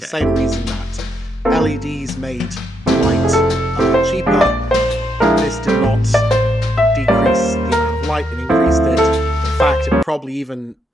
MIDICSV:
0, 0, Header, 1, 4, 480
1, 0, Start_track
1, 0, Key_signature, -1, "major"
1, 0, Tempo, 469851
1, 207, Time_signature, 3, 2, 24, 8
1, 10243, End_track
2, 0, Start_track
2, 0, Title_t, "Grand piano"
2, 0, Program_c, 0, 0
2, 209, Note_on_c, 0, 57, 39
2, 211, Note_on_c, 0, 64, 38
2, 212, Note_on_c, 0, 60, 36
2, 216, Note_on_c, 0, 67, 47
2, 492, Note_off_c, 0, 57, 0
2, 493, Note_off_c, 0, 64, 0
2, 494, Note_off_c, 0, 60, 0
2, 495, Note_off_c, 0, 67, 0
2, 1482, Note_on_c, 0, 58, 54
2, 1483, Note_on_c, 0, 65, 50
2, 1485, Note_on_c, 0, 60, 49
2, 1485, Note_on_c, 0, 69, 54
2, 1631, Note_off_c, 0, 58, 0
2, 1631, Note_off_c, 0, 65, 0
2, 1633, Note_off_c, 0, 60, 0
2, 1633, Note_off_c, 0, 69, 0
2, 2926, Note_on_c, 0, 41, 53
2, 2926, Note_on_c, 0, 57, 47
2, 2929, Note_on_c, 0, 60, 45
2, 2932, Note_on_c, 0, 64, 47
2, 2933, Note_on_c, 0, 67, 57
2, 3305, Note_on_c, 0, 68, 47
2, 3401, Note_off_c, 0, 68, 0
2, 3404, Note_on_c, 0, 69, 78
2, 3537, Note_off_c, 0, 41, 0
2, 3537, Note_off_c, 0, 57, 0
2, 3539, Note_off_c, 0, 60, 0
2, 3540, Note_off_c, 0, 64, 0
2, 3540, Note_off_c, 0, 67, 0
2, 3869, Note_on_c, 0, 57, 57
2, 3869, Note_on_c, 0, 60, 53
2, 3877, Note_on_c, 0, 64, 51
2, 3877, Note_on_c, 0, 67, 62
2, 4025, Note_off_c, 0, 57, 0
2, 4025, Note_off_c, 0, 60, 0
2, 4027, Note_on_c, 0, 72, 75
2, 4029, Note_off_c, 0, 64, 0
2, 4029, Note_off_c, 0, 67, 0
2, 4068, Note_off_c, 0, 69, 0
2, 4355, Note_on_c, 0, 56, 55
2, 4356, Note_on_c, 0, 53, 58
2, 4361, Note_on_c, 0, 62, 60
2, 4361, Note_on_c, 0, 67, 66
2, 4505, Note_on_c, 0, 74, 92
2, 4508, Note_off_c, 0, 53, 0
2, 4508, Note_off_c, 0, 56, 0
2, 4511, Note_off_c, 0, 62, 0
2, 4511, Note_off_c, 0, 67, 0
2, 4533, Note_off_c, 0, 72, 0
2, 4579, Note_off_c, 0, 74, 0
2, 4812, Note_on_c, 0, 72, 81
2, 5315, Note_on_c, 0, 70, 68
2, 5322, Note_off_c, 0, 72, 0
2, 5323, Note_on_c, 0, 53, 58
2, 5326, Note_on_c, 0, 56, 55
2, 5326, Note_on_c, 0, 64, 65
2, 5328, Note_on_c, 0, 62, 57
2, 5472, Note_off_c, 0, 53, 0
2, 5473, Note_off_c, 0, 56, 0
2, 5473, Note_off_c, 0, 64, 0
2, 5474, Note_off_c, 0, 62, 0
2, 5765, Note_off_c, 0, 70, 0
2, 5795, Note_on_c, 0, 55, 61
2, 5797, Note_on_c, 0, 57, 57
2, 5801, Note_on_c, 0, 60, 56
2, 5801, Note_on_c, 0, 67, 72
2, 5948, Note_off_c, 0, 55, 0
2, 5949, Note_off_c, 0, 57, 0
2, 5950, Note_off_c, 0, 60, 0
2, 5951, Note_off_c, 0, 67, 0
2, 6275, Note_on_c, 0, 74, 76
2, 6444, Note_on_c, 0, 72, 74
2, 6449, Note_off_c, 0, 74, 0
2, 6921, Note_on_c, 0, 76, 79
2, 6941, Note_off_c, 0, 72, 0
2, 7217, Note_off_c, 0, 76, 0
2, 7236, Note_on_c, 0, 74, 74
2, 7244, Note_on_c, 0, 55, 61
2, 7246, Note_on_c, 0, 58, 57
2, 7246, Note_on_c, 0, 61, 52
2, 7250, Note_on_c, 0, 65, 66
2, 7409, Note_off_c, 0, 74, 0
2, 7415, Note_on_c, 0, 72, 80
2, 7855, Note_off_c, 0, 55, 0
2, 7857, Note_off_c, 0, 58, 0
2, 7857, Note_off_c, 0, 61, 0
2, 7858, Note_off_c, 0, 65, 0
2, 7858, Note_off_c, 0, 72, 0
2, 7888, Note_on_c, 0, 70, 62
2, 8642, Note_off_c, 0, 70, 0
2, 8676, Note_on_c, 0, 53, 59
2, 8679, Note_on_c, 0, 60, 58
2, 8680, Note_on_c, 0, 57, 54
2, 8684, Note_on_c, 0, 64, 70
2, 9177, Note_on_c, 0, 69, 83
2, 9292, Note_off_c, 0, 53, 0
2, 9293, Note_off_c, 0, 57, 0
2, 9293, Note_off_c, 0, 60, 0
2, 9296, Note_off_c, 0, 64, 0
2, 9808, Note_on_c, 0, 72, 79
2, 9835, Note_off_c, 0, 69, 0
2, 10129, Note_on_c, 0, 53, 59
2, 10130, Note_on_c, 0, 55, 57
2, 10130, Note_on_c, 0, 58, 55
2, 10133, Note_on_c, 0, 61, 69
2, 10243, Note_off_c, 0, 53, 0
2, 10243, Note_off_c, 0, 55, 0
2, 10243, Note_off_c, 0, 58, 0
2, 10243, Note_off_c, 0, 61, 0
2, 10243, Note_off_c, 0, 72, 0
2, 10243, End_track
3, 0, Start_track
3, 0, Title_t, "Upright bass"
3, 0, Program_c, 1, 32
3, 208, Note_on_c, 1, 29, 64
3, 1608, Note_off_c, 1, 29, 0
3, 1644, Note_on_c, 1, 31, 64
3, 2881, Note_off_c, 1, 31, 0
3, 2920, Note_on_c, 1, 30, 55
3, 3075, Note_off_c, 1, 30, 0
3, 3089, Note_on_c, 1, 29, 67
3, 4488, Note_off_c, 1, 29, 0
3, 4526, Note_on_c, 1, 34, 66
3, 5926, Note_off_c, 1, 34, 0
3, 5962, Note_on_c, 1, 33, 73
3, 7364, Note_off_c, 1, 33, 0
3, 7408, Note_on_c, 1, 39, 68
3, 8642, Note_off_c, 1, 39, 0
3, 8682, Note_on_c, 1, 39, 56
3, 8836, Note_off_c, 1, 39, 0
3, 8846, Note_on_c, 1, 38, 69
3, 10243, Note_off_c, 1, 38, 0
3, 10243, End_track
4, 0, Start_track
4, 0, Title_t, "Drums"
4, 206, Note_on_c, 9, 25, 39
4, 365, Note_on_c, 9, 38, 24
4, 467, Note_off_c, 9, 38, 0
4, 526, Note_on_c, 9, 38, 30
4, 628, Note_off_c, 9, 38, 0
4, 678, Note_on_c, 9, 44, 47
4, 683, Note_on_c, 9, 38, 43
4, 781, Note_off_c, 9, 44, 0
4, 785, Note_off_c, 9, 38, 0
4, 1004, Note_on_c, 9, 38, 44
4, 1106, Note_off_c, 9, 38, 0
4, 1644, Note_off_c, 9, 25, 0
4, 1644, Note_on_c, 9, 25, 41
4, 2125, Note_on_c, 9, 44, 43
4, 2129, Note_on_c, 9, 48, 33
4, 2227, Note_off_c, 9, 44, 0
4, 2231, Note_off_c, 9, 48, 0
4, 2451, Note_on_c, 9, 48, 51
4, 2553, Note_off_c, 9, 48, 0
4, 2616, Note_on_c, 9, 38, 42
4, 2718, Note_off_c, 9, 38, 0
4, 2935, Note_on_c, 9, 38, 67
4, 3037, Note_off_c, 9, 38, 0
4, 3089, Note_on_c, 9, 51, 58
4, 3090, Note_on_c, 9, 36, 55
4, 3093, Note_off_c, 9, 25, 0
4, 3093, Note_on_c, 9, 25, 42
4, 3191, Note_off_c, 9, 51, 0
4, 3192, Note_off_c, 9, 36, 0
4, 3569, Note_on_c, 9, 44, 46
4, 3573, Note_on_c, 9, 38, 44
4, 3671, Note_off_c, 9, 44, 0
4, 3675, Note_off_c, 9, 38, 0
4, 3885, Note_on_c, 9, 38, 31
4, 3987, Note_off_c, 9, 38, 0
4, 4524, Note_off_c, 9, 25, 0
4, 4524, Note_on_c, 9, 25, 42
4, 4839, Note_on_c, 9, 51, 54
4, 4843, Note_on_c, 9, 38, 64
4, 4941, Note_off_c, 9, 51, 0
4, 4945, Note_off_c, 9, 38, 0
4, 5005, Note_on_c, 9, 44, 44
4, 5107, Note_off_c, 9, 44, 0
4, 5327, Note_on_c, 9, 38, 31
4, 5429, Note_off_c, 9, 38, 0
4, 5485, Note_on_c, 9, 44, 48
4, 5490, Note_on_c, 9, 38, 47
4, 5588, Note_off_c, 9, 44, 0
4, 5592, Note_off_c, 9, 38, 0
4, 5804, Note_on_c, 9, 38, 35
4, 5906, Note_off_c, 9, 38, 0
4, 5970, Note_off_c, 9, 25, 0
4, 5970, Note_on_c, 9, 25, 41
4, 6440, Note_on_c, 9, 44, 43
4, 6444, Note_on_c, 9, 38, 47
4, 6542, Note_off_c, 9, 44, 0
4, 6547, Note_off_c, 9, 38, 0
4, 6758, Note_on_c, 9, 38, 31
4, 6860, Note_off_c, 9, 38, 0
4, 7409, Note_off_c, 9, 25, 0
4, 7409, Note_on_c, 9, 25, 42
4, 7879, Note_on_c, 9, 44, 46
4, 7883, Note_on_c, 9, 38, 46
4, 7982, Note_off_c, 9, 44, 0
4, 7986, Note_off_c, 9, 38, 0
4, 8203, Note_on_c, 9, 38, 31
4, 8305, Note_off_c, 9, 38, 0
4, 8846, Note_off_c, 9, 25, 0
4, 8846, Note_on_c, 9, 25, 44
4, 9157, Note_on_c, 9, 51, 54
4, 9161, Note_on_c, 9, 38, 61
4, 9259, Note_off_c, 9, 51, 0
4, 9263, Note_off_c, 9, 38, 0
4, 9323, Note_on_c, 9, 44, 40
4, 9425, Note_off_c, 9, 44, 0
4, 9647, Note_on_c, 9, 38, 31
4, 9749, Note_off_c, 9, 38, 0
4, 10243, Note_off_c, 9, 25, 0
4, 10243, End_track
0, 0, End_of_file